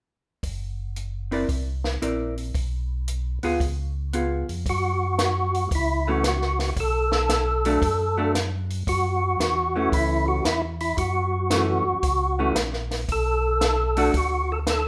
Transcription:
0.43 tonewheel organ F#1, kick, open hi-hat
0.96 closed hi-hat
1.31 hollow-body jazz guitar C4 E4 A#4 D5, open hi-hat
1.49 tonewheel organ C2, kick, open hi-hat
1.84 snare
2.02 tonewheel organ A#1, hollow-body jazz guitar C4 E4 A#4 D5, closed hi-hat
2.38 open hi-hat
2.54 tonewheel organ B1, kick, open hi-hat
3.08 closed hi-hat
3.43 tonewheel organ D2, hollow-body jazz guitar B3 F4 G#4, open hi-hat
3.60 tonewheel organ C#2, kick, open hi-hat
4.13 hollow-body jazz guitar B3 F4 G#4, closed hi-hat
4.49 tonewheel organ F2, open hi-hat
4.66 tonewheel organ F#2 F#4, kick, open hi-hat
5.19 snare, closed hi-hat
5.54 open hi-hat
5.71 tonewheel organ C#2, kick, open hi-hat
5.75 tonewheel organ E4
6.08 hollow-body jazz guitar E3 A3 C#4, tonewheel organ F#4
6.24 tonewheel organ F#4, snare, closed hi-hat
6.42 snare
6.59 tonewheel organ F#4, snare, open hi-hat
6.76 tonewheel organ B1 A4, kick, open hi-hat
7.12 snare
7.29 snare, closed hi-hat
7.65 hollow-body jazz guitar F#3 A3 D4, open hi-hat
7.82 tonewheel organ F#2, kick, open hi-hat
8.17 hollow-body jazz guitar F#3 A3 D4
8.35 snare, closed hi-hat
8.70 open hi-hat
8.87 tonewheel organ F#2 F#4, kick, open hi-hat
9.39 tonewheel organ E2, snare, closed hi-hat
9.76 hollow-body jazz guitar E3 A3 C#4
9.92 tonewheel organ C#2 E4, kick, open hi-hat
10.28 tonewheel organ F#4
10.45 tonewheel organ E2 E4, snare, closed hi-hat
10.80 tonewheel organ E4, open hi-hat
10.98 tonewheel organ F#2 F#4, kick, open hi-hat
11.50 hollow-body jazz guitar E3 A3 C#4, snare, closed hi-hat
11.86 tonewheel organ F#2
12.03 tonewheel organ C#2, kick, open hi-hat
12.39 hollow-body jazz guitar E3 A3 C#4
12.55 tonewheel organ A#1, snare, closed hi-hat
12.73 snare
12.91 snare, open hi-hat
13.09 tonewheel organ B1 A4, kick, open hi-hat
13.61 snare, closed hi-hat
13.97 hollow-body jazz guitar A3 D4 F#4, open hi-hat
14.14 tonewheel organ D2 F#4, kick, open hi-hat
14.52 tonewheel organ A4
14.67 tonewheel organ A4, snare, closed hi-hat

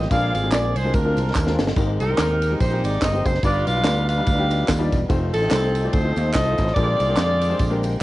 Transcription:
Already playing: tonewheel organ A#3 C4 F4
0.02 snare
0.10 fingered electric bass A#1, upright piano A#2 G#3 C4 D4 F4 A#4, tonewheel organ D3 G#3, saxophone section G#4 D5 F5, kick, ride, tambourine
0.34 fingered electric bass G#1, saxophone section F5, ride, tambourine
0.43 upright piano G#3 C4 D4 F4 A#4
0.52 fingered electric bass A#1, saxophone section D5, snare, clap, ride, tambourine
0.76 fingered electric bass C2, saxophone section C5, ride, tambourine
0.84 upright piano G#3 C4 D4 F4 A#4
0.94 fingered electric bass D2, saxophone section D4 F4 A#4, kick, ride, tambourine
1.05 upright piano G#3 C4 D4 F4 A#4
1.17 fingered electric bass C2, ride, tambourine
1.35 fingered electric bass D#2, kick, snare, clap, tambourine
1.47 upright piano G#3 C4 D4 F4 A#4, snare
1.59 fingered electric bass G1, snare, tambourine
1.68 snare
1.76 fingered electric bass G#1, upright piano G#2 G#3 C4 D#4 G4 A#4, tonewheel organ D#4 G4, kick, tambourine, splash
2.00 fingered electric bass C2, saxophone section D#4 G4 A#4, ride, tambourine
2.10 upright piano G#3 C4 D#4 G4 C5
2.18 fingered electric bass D#2, snare, clap, ride, tambourine
2.42 ride, tambourine
2.51 upright piano G#3 C4 D#4 G4 A#4
2.60 fingered electric bass A#1, saxophone section D#4 G4 C5, kick, ride, tambourine
2.71 upright piano G#3 C4 D#4 G4 A#4
2.84 fingered electric bass G#1, saxophone section D5, ride, tambourine
3.02 fingered electric bass G1, saxophone section D#5, kick, snare, clap, ride, tambourine
3.13 upright piano G#3 C4 D#4 G4 C5
3.26 fingered electric bass F#1, saxophone section C5, kick, ride, tambourine
3.35 snare
3.43 fingered electric bass G1, upright piano G2 G3 D4 D#4 F4 B4, tonewheel organ G3 B3 D4 F4, saxophone section F4 B4 D5, kick, ride, tambourine
3.66 fingered electric bass B1, saxophone section B4 D5 F5, ride, tambourine
3.75 upright piano G3 D4 D#4 F4 B4
3.84 fingered electric bass D2, snare, clap, ride, tambourine
4.08 saxophone section B4 D5 F5, ride, tambourine
4.18 upright piano G3 D4 D#4 F4 B4
4.26 fingered electric bass D2, kick, ride, tambourine
4.38 upright piano G3 D4 D#4 F4 G4
4.50 ride, tambourine
4.68 fingered electric bass D#2, kick, snare, clap, ride, tambourine
4.79 upright piano G3 D4 D#4 F4 D5
4.92 fingered electric bass E1, kick, snare, ride, tambourine
5.09 fingered electric bass F1, tonewheel organ F3 A3 C4, upright piano A3 C4 D#4 F4 C5, kick, ride, tambourine
5.33 fingered electric bass A1, saxophone section C4 D#4 A4, ride, tambourine
5.41 upright piano A3 C4 D#4 F4 A4
5.51 fingered electric bass C2, snare, clap, ride, tambourine
5.75 ride, tambourine
5.83 upright piano A3 C4 D#4 F4 D5
5.91 fingered electric bass D2, saxophone section D#4 A4 C5, kick, ride, tambourine
6.04 upright piano A3 C4 D#4 F4 C5
6.16 fingered electric bass D#2, ride, tambourine
6.33 fingered electric bass C2, saxophone section A4 C5 D#5, kick, snare, clap, ride, tambourine
6.45 upright piano A3 C4 D#4 F4 C5
6.58 fingered electric bass A1, kick, snare, ride, tambourine
6.67 snare
6.74 fingered electric bass A#1, upright piano A#2 G#3 C4 D4 G4 A#4, tonewheel organ D3 G#3 A#3 G5, saxophone section F4 G#4 D5, kick, ride, tambourine
7.00 fingered electric bass C2, ride, tambourine
7.08 upright piano G#3 C4 D4 G4 A#4
7.17 fingered electric bass F2, snare, clap, ride, tambourine
7.42 ride, tambourine
7.49 upright piano G#3 C4 D4 G4 C5
7.59 fingered electric bass A#1, kick, ride, tambourine
7.70 upright piano G#3 C4 D4 G4 A#4
7.83 ride, tambourine

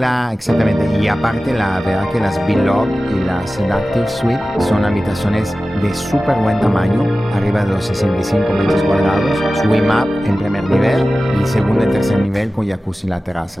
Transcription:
0.47 grand piano D#2 D#3 A#3 D#4 G4, tonewheel organ G3 A#3 D#4 A#4 D5
0.52 grand piano D5
1.85 grand piano D#5 G5
2.03 grand piano C6
2.20 grand piano G5 A#5
2.36 grand piano D#5 G5
2.51 grand piano C2 C3 A#3 D#4 G4, tonewheel organ C4 E4 A#4
2.56 grand piano E4 C5
3.57 grand piano C5
3.73 grand piano A#4 D5
3.91 grand piano C5 E5
4.25 grand piano E5 G5
4.41 grand piano G5 A#5
4.55 grand piano F1 F2 A3 D#4 F4
4.60 tonewheel organ F3 A3 C4 D#4 A4, grand piano B4
4.66 grand piano C5
6.12 grand piano D5 F5
6.28 grand piano F5 A5
6.47 grand piano D5 F5
6.60 grand piano A#1 A#2 G#3 D4 F4, tonewheel organ G#3 A#3 D4 G#4
6.66 grand piano A4
6.72 grand piano A#4
7.99 grand piano G#4 C5
8.33 tonewheel organ D4, grand piano A#4 D5
8.51 grand piano G4 A#4
8.67 grand piano D#2 D#3 F#3 D4 D#4 A#4, tonewheel organ D#3 G3 A#3 D#4 D5
8.73 grand piano G3
9.37 tonewheel organ A#3 G4
9.69 tonewheel organ D#3 G3 D5, grand piano G3 D4 D#4 A4
9.78 grand piano A#4
10.31 tonewheel organ E4
10.37 tonewheel organ F4
10.66 tonewheel organ D#4
10.71 grand piano C2 C3 G3 C4 E4 A#4, tonewheel organ C3 G3 A#3 E4
11.73 grand piano G3 C4 E4 A#4

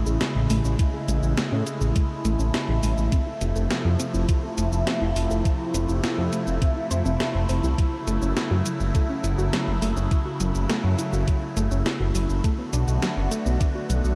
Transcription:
Already playing: analog synth pad C#3 G#3 A3 E4
0.06 detuned saw bass A1, synth arpeggio sound G#4, shaker
0.21 synth arpeggio sound G#3, snare, closed hi-hat, shaker
0.35 detuned saw bass A1
0.50 detuned saw bass A1, synth arpeggio sound A3, open hi-hat, shaker
0.64 detuned saw bass A1, synth arpeggio sound C#4, shaker
0.79 synth arpeggio sound E4, kick, closed hi-hat, shaker
0.94 synth arpeggio sound G#4
1.08 detuned saw bass A1, synth arpeggio sound G#3, closed hi-hat, shaker
1.23 detuned saw bass A1, shaker
1.37 synth arpeggio sound A3, snare, closed hi-hat, shaker
1.52 detuned saw bass A2, synth arpeggio sound C#4
1.67 synth arpeggio sound E4, closed hi-hat, shaker
1.81 detuned saw bass A1, synth arpeggio sound G#4, shaker
1.96 synth arpeggio sound G#3, kick, closed hi-hat, shaker
2.25 detuned saw bass A1, synth arpeggio sound A3, closed hi-hat, shaker
2.39 detuned saw bass A1, synth arpeggio sound C#4, shaker
2.54 synth arpeggio sound E4, snare, closed hi-hat, shaker
2.69 detuned saw bass A1, synth arpeggio sound G#4
2.83 detuned saw bass A1, synth arpeggio sound G#3, open hi-hat, shaker
2.98 detuned saw bass A1, shaker
3.12 analog synth pad C3 F3, synth arpeggio sound C4, kick, closed hi-hat, shaker
3.27 synth arpeggio sound E4
3.41 detuned saw bass F1, synth arpeggio sound F4, closed hi-hat, shaker
3.56 detuned saw bass F1, synth arpeggio sound A4, shaker
3.70 synth arpeggio sound A3, snare, closed hi-hat, shaker
3.85 detuned saw bass F2
3.99 synth arpeggio sound C4, closed hi-hat, shaker
4.14 detuned saw bass F1, synth arpeggio sound E4, shaker
4.29 synth arpeggio sound F4, kick, closed hi-hat, shaker
4.43 synth arpeggio sound A4
4.58 detuned saw bass F1, synth arpeggio sound A3, closed hi-hat, shaker
4.72 detuned saw bass F1, shaker
4.87 synth arpeggio sound C4, snare, closed hi-hat, shaker
5.01 detuned saw bass F1, synth arpeggio sound E4
5.16 detuned saw bass F1, synth arpeggio sound F4, open hi-hat, shaker
5.30 detuned saw bass F1, synth arpeggio sound A4, shaker
5.45 synth arpeggio sound A3, kick, closed hi-hat, shaker
5.74 detuned saw bass F1, synth arpeggio sound C4, closed hi-hat, shaker
5.89 detuned saw bass F1, synth arpeggio sound E4, shaker
6.03 synth arpeggio sound F4, snare, closed hi-hat, shaker
6.18 detuned saw bass F2, synth arpeggio sound A4
6.32 synth arpeggio sound A3, closed hi-hat, shaker
6.47 detuned saw bass F1, shaker
6.62 synth arpeggio sound C4, kick, closed hi-hat, shaker
6.76 synth arpeggio sound E4
6.91 detuned saw bass F2, synth arpeggio sound C5, closed hi-hat, shaker
7.05 detuned saw bass F1, synth arpeggio sound C4, shaker
7.20 synth arpeggio sound A4, snare, closed hi-hat, shaker
7.35 detuned saw bass F1
7.49 detuned saw bass F1, synth arpeggio sound C5, open hi-hat, shaker
7.64 detuned saw bass C2, synth arpeggio sound E4, shaker
7.78 analog synth pad C#3 F#3, synth arpeggio sound F#3, kick, closed hi-hat, shaker
8.07 detuned saw bass F#1, synth arpeggio sound A3, closed hi-hat, shaker
8.22 detuned saw bass F#1, synth arpeggio sound C#4, shaker
8.36 synth arpeggio sound E4, snare, closed hi-hat, shaker
8.51 detuned saw bass F#2, synth arpeggio sound F#4
8.65 synth arpeggio sound F#3, closed hi-hat, shaker
8.80 detuned saw bass F#1, shaker
8.95 synth arpeggio sound A3, kick, closed hi-hat, shaker
9.09 synth arpeggio sound C#4
9.24 detuned saw bass F#1, synth arpeggio sound E4, closed hi-hat, shaker
9.38 detuned saw bass F#1, synth arpeggio sound F#4, shaker
9.53 synth arpeggio sound F#3, snare, closed hi-hat, shaker
9.67 detuned saw bass F#1
9.82 detuned saw bass F#1, synth arpeggio sound A3, open hi-hat, shaker
9.96 detuned saw bass F#1, synth arpeggio sound C#4, shaker
10.11 synth arpeggio sound E4, kick, closed hi-hat, shaker
10.26 synth arpeggio sound F#4
10.40 detuned saw bass F#1, synth arpeggio sound F#3, closed hi-hat, shaker
10.55 detuned saw bass F#1, shaker
10.69 synth arpeggio sound A3, snare, closed hi-hat, shaker
10.84 detuned saw bass F#2, synth arpeggio sound C#4
10.98 synth arpeggio sound E4, closed hi-hat, shaker
11.13 detuned saw bass F#1, synth arpeggio sound F#4, shaker
11.28 synth arpeggio sound F#3, kick, closed hi-hat, shaker
11.56 detuned saw bass F#1, synth arpeggio sound A3, closed hi-hat, shaker
11.71 detuned saw bass F#1, synth arpeggio sound C#4, shaker
11.86 synth arpeggio sound E4, snare, closed hi-hat, shaker
12.00 detuned saw bass F#1, synth arpeggio sound F#4
12.15 detuned saw bass F#1, synth arpeggio sound F#3, open hi-hat, shaker
12.29 detuned saw bass F#1, shaker
12.44 analog synth pad D3 A3 B3 F#4, synth arpeggio sound A3, kick, closed hi-hat, shaker
12.59 synth arpeggio sound B3
12.73 detuned saw bass B1, synth arpeggio sound D4, closed hi-hat, shaker
12.88 detuned saw bass B1, synth arpeggio sound F#4, shaker
13.02 synth arpeggio sound F#3, snare, closed hi-hat, shaker
13.17 detuned saw bass F#1
13.31 synth arpeggio sound A3, closed hi-hat, shaker
13.46 detuned saw bass B1, synth arpeggio sound B3, shaker
13.60 synth arpeggio sound D4, kick, closed hi-hat, shaker
13.75 synth arpeggio sound F#4
13.89 detuned saw bass B1, synth arpeggio sound F#3, closed hi-hat, shaker
14.04 detuned saw bass B1, shaker

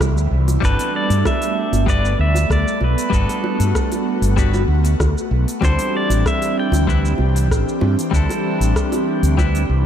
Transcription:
Already playing: analog synth pad E3 G3 C4 E4
0.00 fretless electric bass C2, kick, cross-stick, shaker
0.16 fretless electric bass D2, shaker
0.31 fretless electric bass C2
0.48 open hi-hat, high bongo, shaker
0.60 fretless electric bass G1, clean electric guitar G3 B3 D4 F#4, analog synth pad A3 B3, kick, high bongo, shaker
0.65 clean electric guitar A4, pedal steel guitar B4
0.79 open hi-hat, shaker
0.96 pedal steel guitar D5
1.10 fretless electric bass G2, open hi-hat, shaker
1.25 pedal steel guitar E5, kick, cross-stick, high bongo, shaker
1.42 open hi-hat, shaker
1.72 fretless electric bass G1, open hi-hat, high bongo, shaker
1.86 clean electric guitar G3 B3 D4 F#4 B4, pedal steel guitar D5, kick, shaker
2.05 shaker
2.19 fretless electric bass D2, pedal steel guitar E5
2.35 open hi-hat, high bongo, shaker
2.50 fretless electric bass D2, pedal steel guitar D5, kick, cross-stick, shaker
2.68 shaker
2.81 fretless electric bass B1, pedal steel guitar B4, high bongo
2.98 open hi-hat, shaker
3.10 fretless electric bass G1, clean electric guitar G3 B3 D4 F#4, kick, shaker
3.14 analog synth pad F#4, clean electric guitar A4
3.29 cross-stick, open hi-hat, shaker
3.44 high bongo
3.60 fretless electric bass G2, open hi-hat, shaker
3.75 kick, cross-stick, shaker
3.92 open hi-hat, high bongo, shaker
4.22 fretless electric bass G1, open hi-hat, shaker
4.36 clean electric guitar G3 B3 D4 F#4 B4, kick, shaker
4.54 high bongo, shaker
4.68 fretless electric bass D2
4.85 open hi-hat, shaker
5.00 fretless electric bass D2, kick, cross-stick, high bongo, shaker
5.18 shaker
5.31 fretless electric bass B1
5.48 open hi-hat, shaker
5.61 fretless electric bass D2, analog synth pad E3 C4 D4 G4, clean electric guitar G3 C4 D4 E4, pedal steel guitar C5, kick, high bongo, shaker
5.65 clean electric guitar A4
5.79 open hi-hat, shaker
5.97 pedal steel guitar D5
6.10 fretless electric bass A1, open hi-hat, high bongo, shaker
6.25 pedal steel guitar E5, kick, cross-stick, shaker
6.42 open hi-hat, shaker
6.59 pedal steel guitar G5
6.72 fretless electric bass D2, open hi-hat, high bongo, shaker
6.87 clean electric guitar G3 C4 D4 E4 B4, kick, shaker
7.05 shaker
7.18 fretless electric bass C2, high bongo
7.36 open hi-hat, shaker
7.50 fretless electric bass A1, kick, cross-stick, shaker
7.69 shaker
7.81 fretless electric bass G2, high bongo
7.99 open hi-hat, shaker
8.11 fretless electric bass D2, clean electric guitar G3 C4 D4 E4, kick, shaker
8.16 clean electric guitar A4
8.29 cross-stick, open hi-hat, high bongo, shaker
8.60 fretless electric bass A1, open hi-hat, shaker
8.76 kick, cross-stick, shaker
8.92 open hi-hat, high bongo, shaker
9.23 fretless electric bass D2, open hi-hat, shaker
9.37 clean electric guitar G3 C4 D4 E4 B4, kick, high bongo, shaker
9.55 open hi-hat, shaker
9.69 fretless electric bass C2

